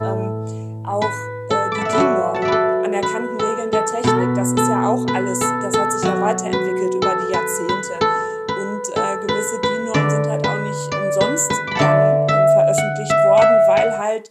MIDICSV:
0, 0, Header, 1, 2, 480
1, 0, Start_track
1, 0, Tempo, 988468
1, 12, Time_signature, 4, 2, 24, 8
1, 972, Tempo, 1023891
1, 2412, Tempo, 983607
1, 2892, Tempo, 974026
1, 4812, Tempo, 934579
1, 6252, Tempo, 978793
1, 6869, End_track
2, 0, Start_track
2, 0, Title_t, "Guzheng"
2, 0, Program_c, 0, 107
2, 0, Note_on_c, 0, 45, 47
2, 0, Note_on_c, 0, 52, 50
2, 0, Note_on_c, 0, 69, 67
2, 0, Note_on_c, 0, 71, 73
2, 487, Note_off_c, 0, 52, 0
2, 491, Note_off_c, 0, 71, 0
2, 493, Note_on_c, 0, 71, 58
2, 729, Note_off_c, 0, 69, 0
2, 731, Note_on_c, 0, 69, 60
2, 834, Note_on_c, 0, 86, 30
2, 850, Note_on_c, 0, 83, 28
2, 864, Note_on_c, 0, 81, 32
2, 880, Note_on_c, 0, 78, 31
2, 900, Note_on_c, 0, 76, 34
2, 920, Note_on_c, 0, 74, 35
2, 933, Note_off_c, 0, 71, 0
2, 935, Note_on_c, 0, 71, 39
2, 942, Note_off_c, 0, 69, 0
2, 944, Note_on_c, 0, 69, 44
2, 959, Note_on_c, 0, 54, 40
2, 971, Note_on_c, 0, 66, 56
2, 1131, Note_off_c, 0, 81, 0
2, 1133, Note_on_c, 0, 81, 28
2, 1138, Note_off_c, 0, 78, 0
2, 1140, Note_on_c, 0, 78, 27
2, 1166, Note_off_c, 0, 76, 0
2, 1168, Note_on_c, 0, 76, 34
2, 1181, Note_off_c, 0, 74, 0
2, 1183, Note_on_c, 0, 74, 35
2, 1194, Note_off_c, 0, 71, 0
2, 1196, Note_on_c, 0, 71, 41
2, 1214, Note_off_c, 0, 69, 0
2, 1216, Note_on_c, 0, 69, 58
2, 1286, Note_off_c, 0, 45, 0
2, 1410, Note_off_c, 0, 86, 0
2, 1450, Note_off_c, 0, 71, 0
2, 1452, Note_on_c, 0, 71, 60
2, 1486, Note_off_c, 0, 83, 0
2, 1623, Note_off_c, 0, 69, 0
2, 1624, Note_on_c, 0, 69, 51
2, 1779, Note_off_c, 0, 69, 0
2, 1781, Note_on_c, 0, 69, 52
2, 1811, Note_off_c, 0, 81, 0
2, 1892, Note_off_c, 0, 78, 0
2, 1927, Note_on_c, 0, 47, 42
2, 1941, Note_off_c, 0, 71, 0
2, 1942, Note_on_c, 0, 71, 69
2, 1975, Note_off_c, 0, 76, 0
2, 2048, Note_off_c, 0, 74, 0
2, 2110, Note_off_c, 0, 66, 0
2, 2174, Note_off_c, 0, 69, 0
2, 2176, Note_on_c, 0, 69, 54
2, 2406, Note_off_c, 0, 54, 0
2, 2412, Note_off_c, 0, 71, 0
2, 2414, Note_on_c, 0, 71, 60
2, 2575, Note_off_c, 0, 69, 0
2, 2577, Note_on_c, 0, 69, 59
2, 2733, Note_off_c, 0, 69, 0
2, 2735, Note_on_c, 0, 69, 63
2, 2876, Note_on_c, 0, 54, 38
2, 2889, Note_on_c, 0, 66, 62
2, 3122, Note_off_c, 0, 71, 0
2, 3124, Note_on_c, 0, 71, 60
2, 3365, Note_off_c, 0, 47, 0
2, 3365, Note_off_c, 0, 69, 0
2, 3367, Note_on_c, 0, 69, 70
2, 3520, Note_off_c, 0, 71, 0
2, 3522, Note_on_c, 0, 71, 64
2, 3694, Note_off_c, 0, 71, 0
2, 3696, Note_on_c, 0, 71, 64
2, 3852, Note_off_c, 0, 69, 0
2, 3854, Note_on_c, 0, 69, 68
2, 4086, Note_off_c, 0, 71, 0
2, 4087, Note_off_c, 0, 66, 0
2, 4088, Note_on_c, 0, 71, 59
2, 4321, Note_off_c, 0, 69, 0
2, 4323, Note_on_c, 0, 69, 56
2, 4327, Note_off_c, 0, 54, 0
2, 4481, Note_off_c, 0, 71, 0
2, 4483, Note_on_c, 0, 71, 68
2, 4652, Note_off_c, 0, 71, 0
2, 4654, Note_on_c, 0, 71, 66
2, 4806, Note_on_c, 0, 50, 40
2, 4807, Note_on_c, 0, 74, 74
2, 5059, Note_off_c, 0, 71, 0
2, 5061, Note_on_c, 0, 71, 71
2, 5304, Note_off_c, 0, 74, 0
2, 5306, Note_on_c, 0, 74, 72
2, 5429, Note_off_c, 0, 69, 0
2, 5454, Note_off_c, 0, 71, 0
2, 5456, Note_on_c, 0, 71, 69
2, 5605, Note_off_c, 0, 71, 0
2, 5607, Note_on_c, 0, 71, 69
2, 5696, Note_on_c, 0, 86, 36
2, 5716, Note_on_c, 0, 83, 40
2, 5736, Note_on_c, 0, 81, 42
2, 5745, Note_on_c, 0, 78, 46
2, 5753, Note_off_c, 0, 50, 0
2, 5756, Note_on_c, 0, 76, 51
2, 5759, Note_on_c, 0, 50, 51
2, 5766, Note_off_c, 0, 74, 0
2, 5768, Note_on_c, 0, 74, 79
2, 6007, Note_off_c, 0, 76, 0
2, 6009, Note_on_c, 0, 76, 71
2, 6260, Note_off_c, 0, 78, 0
2, 6262, Note_on_c, 0, 78, 73
2, 6318, Note_off_c, 0, 86, 0
2, 6402, Note_off_c, 0, 83, 0
2, 6417, Note_off_c, 0, 76, 0
2, 6419, Note_on_c, 0, 76, 71
2, 6470, Note_off_c, 0, 81, 0
2, 6552, Note_off_c, 0, 78, 0
2, 6554, Note_on_c, 0, 78, 52
2, 6573, Note_off_c, 0, 76, 0
2, 6575, Note_on_c, 0, 76, 73
2, 6639, Note_off_c, 0, 71, 0
2, 6695, Note_off_c, 0, 74, 0
2, 6746, Note_off_c, 0, 78, 0
2, 6748, Note_on_c, 0, 78, 69
2, 6869, Note_off_c, 0, 50, 0
2, 6869, Note_off_c, 0, 76, 0
2, 6869, Note_off_c, 0, 78, 0
2, 6869, End_track
0, 0, End_of_file